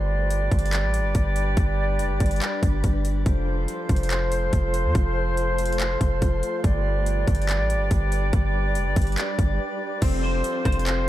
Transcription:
0.00 0.49 G1 loud
0.00 3.09 G3 medium
0.00 3.23 G3 medium
0.00 3.23 D4 medium
0.00 3.09 G4 medium
0.00 3.09 B4 medium
0.00 3.23 B4 medium
0.00 3.09 D5 medium
0.30 closed hi-hat medium
0.51 0.85 G1 loud
0.51 kick medium
0.51 closed hi-hat medium
0.59 closed hi-hat medium
0.66 closed hi-hat medium
0.73 clap loud
0.73 closed hi-hat medium
0.83 1.01 A1 loud
0.94 closed hi-hat medium
0.99 1.14 G1 loud
1.15 1.55 G1 loud
1.15 kick medium
1.15 closed hi-hat medium
1.36 closed hi-hat medium
1.57 2.01 G1 loud
1.57 kick loud
1.57 closed hi-hat medium
1.99 2.11 F1 loud
1.99 closed hi-hat medium
2.10 2.20 G1 loud
2.20 2.41 G1 loud
2.20 kick medium
2.20 closed hi-hat medium
2.20 open hi-hat medium
2.26 closed hi-hat medium
2.31 closed hi-hat medium
2.36 closed hi-hat soft
2.42 clap loud
2.42 closed hi-hat medium
2.63 2.83 G1 loud
2.63 kick medium
2.63 closed hi-hat medium
2.84 3.24 G1 loud
2.84 kick medium
2.84 closed hi-hat medium
3.05 closed hi-hat medium
3.26 3.67 F1 loud
3.26 6.61 F3 medium
3.26 6.61 A3 medium
3.26 6.61 F4 medium
3.26 6.61 A4 medium
3.26 6.60 C5 medium
3.26 6.61 C5 medium
3.26 kick loud
3.26 closed hi-hat medium
3.68 closed hi-hat medium
3.89 4.50 F1 loud
3.89 kick medium
3.89 closed hi-hat medium
3.96 closed hi-hat medium
4.03 closed hi-hat medium
4.10 clap loud
4.10 closed hi-hat medium
4.32 closed hi-hat medium
4.53 4.86 F1 loud
4.53 kick medium
4.53 closed hi-hat medium
4.74 closed hi-hat medium
4.85 4.95 F2 loud
4.95 5.97 F1 loud
4.95 kick loud
4.95 closed hi-hat medium
5.37 closed hi-hat medium
5.58 closed hi-hat medium
5.66 closed hi-hat medium
5.72 closed hi-hat medium
5.80 clap loud
5.80 closed hi-hat medium
6.01 6.21 F1 loud
6.01 kick medium
6.01 closed hi-hat medium
6.22 6.42 F1 loud
6.22 kick medium
6.22 closed hi-hat medium
6.43 closed hi-hat medium
6.64 7.25 G1 loud
6.64 9.99 G3 medium
6.64 9.99 D4 medium
6.64 9.99 G4 medium
6.64 9.99 B4 medium
6.64 9.99 D5 medium
6.64 kick loud
6.64 closed hi-hat medium
7.06 closed hi-hat medium
7.27 7.61 G1 loud
7.27 kick medium
7.27 closed hi-hat medium
7.35 closed hi-hat medium
7.42 closed hi-hat medium
7.49 clap loud
7.49 closed hi-hat medium
7.59 7.76 A1 loud
7.70 closed hi-hat medium
7.75 7.90 G1 medium
7.91 8.31 G1 loud
7.91 kick medium
7.91 closed hi-hat medium
8.12 closed hi-hat medium
8.33 8.77 G1 loud
8.33 kick loud
8.33 closed hi-hat medium
8.75 8.87 F1 loud
8.75 closed hi-hat medium
8.86 8.96 G1 loud
8.96 9.17 G1 loud
8.96 kick medium
8.96 closed hi-hat medium
8.96 open hi-hat medium
9.02 closed hi-hat medium
9.07 closed hi-hat medium
9.12 closed hi-hat soft
9.17 clap loud
9.17 closed hi-hat medium
9.39 9.59 G1 loud
9.39 kick medium
9.39 closed hi-hat medium
10.02 10.43 F1 loud
10.02 11.08 F3 medium
10.02 10.85 C4 loud
10.02 11.08 C4 medium
10.02 11.08 F4 medium
10.02 11.08 A4 medium
10.02 11.08 C5 medium
10.02 11.08 F5 medium
10.02 kick loud
10.02 closed hi-hat medium
10.02 crash loud
10.23 10.64 C5 medium
10.44 closed hi-hat medium
10.65 11.08 F1 loud
10.65 11.08 C5 medium
10.65 kick loud
10.65 cross-stick loud
10.65 closed hi-hat medium
10.72 closed hi-hat medium
10.79 closed hi-hat medium
10.86 11.08 C4 medium
10.86 clap loud
10.86 closed hi-hat medium

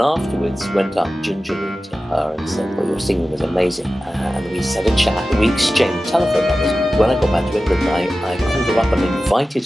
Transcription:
0.14 0.53 C2 medium
0.14 2.47 F3 medium
0.14 2.48 A#3 soft
0.14 2.48 D#4 soft
0.14 2.49 G4 medium
0.61 0.85 G2 medium
0.91 muted slap bass stroke soft
1.04 1.29 D#2 medium
1.49 1.74 G2 medium
1.93 2.17 A#1 medium
2.38 2.51 D#2 medium
2.51 2.98 G2 medium
2.51 4.53 F3 medium
2.51 4.54 A#3 medium
2.51 4.55 D#4 soft
2.55 4.55 G4 medium
2.96 3.21 C2 medium
3.40 3.64 A#1 medium
3.84 3.96 C2 medium
4.14 4.39 C2 medium
4.23 4.31 C5 soft
4.29 4.90 A#4 medium
4.58 4.71 C2 medium
4.87 5.12 C2 medium
4.87 5.39 F3 medium
4.87 5.39 A#3 medium
4.87 5.39 D#4 medium
4.87 5.40 G4 medium
4.87 5.49 C5 medium
4.87 kick medium
4.87 crash medium
5.03 closed hi-hat soft
5.17 closed hi-hat medium
5.32 5.56 G2 medium
5.32 kick medium
5.32 closed hi-hat soft
5.46 6.07 D5 medium
5.46 snare loud
5.46 closed hi-hat medium
5.60 5.92 F3 medium
5.60 5.92 A#3 medium
5.60 5.92 D#4 medium
5.60 5.93 A4 medium
5.75 6.00 F2 medium
5.75 closed hi-hat medium
6.04 6.46 F3 medium
6.04 6.46 A#3 medium
6.04 6.46 D#4 medium
6.04 6.47 A#4 medium
6.04 7.22 D#5 loud
6.04 closed hi-hat medium
6.19 6.31 A#1 medium
6.19 closed hi-hat soft
6.33 6.82 G2 medium
6.33 closed hi-hat medium
6.50 kick medium
6.50 closed hi-hat soft
6.62 6.84 F3 medium
6.62 6.84 A#3 medium
6.62 6.84 D#4 medium
6.62 6.85 G4 medium
6.62 snare medium
6.62 closed hi-hat medium
6.91 7.05 C2 medium
6.91 7.74 F3 medium
6.91 7.74 A#3 medium
6.91 7.74 D#4 medium
6.91 7.75 A4 loud
6.91 kick medium
6.91 snare soft
6.91 closed hi-hat medium
7.09 closed hi-hat soft
7.22 7.46 C2 loud
7.22 7.50 C5 medium
7.22 kick loud
7.22 closed hi-hat medium
7.37 closed hi-hat soft
7.51 8.13 A#4 loud
7.51 muted slap bass stroke soft
7.51 closed hi-hat medium
7.66 7.91 G2 medium
7.66 kick medium
7.66 closed hi-hat soft
7.81 snare loud
7.81 closed hi-hat medium
8.10 8.34 F2 medium
8.10 8.43 A4 medium
8.10 closed hi-hat medium
8.25 snare soft
8.25 closed hi-hat soft
8.38 8.59 F3 medium
8.38 8.59 A#3 medium
8.38 8.60 D#4 medium
8.38 8.60 G4 medium
8.38 8.70 D5 loud
8.38 kick medium
8.38 closed hi-hat medium
8.54 8.66 A#1 medium
8.67 9.16 G2 medium
8.67 9.29 F3 medium
8.67 9.29 A#3 medium
8.67 9.29 D#4 medium
8.67 9.30 G4 medium
8.67 8.99 A#4 medium
8.67 closed hi-hat medium
8.84 kick medium
8.84 closed hi-hat soft
8.97 9.31 C5 medium
8.97 snare loud
8.97 closed hi-hat medium
9.12 closed hi-hat soft
9.26 9.31 C2 medium
9.26 kick medium
9.26 open hi-hat medium

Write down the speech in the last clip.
afterwards, went up gingerly to her and said, "Well, your singing was amazing." Uh, and we just had a chat. We exchanged telephone numbers. When I got back to England, I, I called her up and invited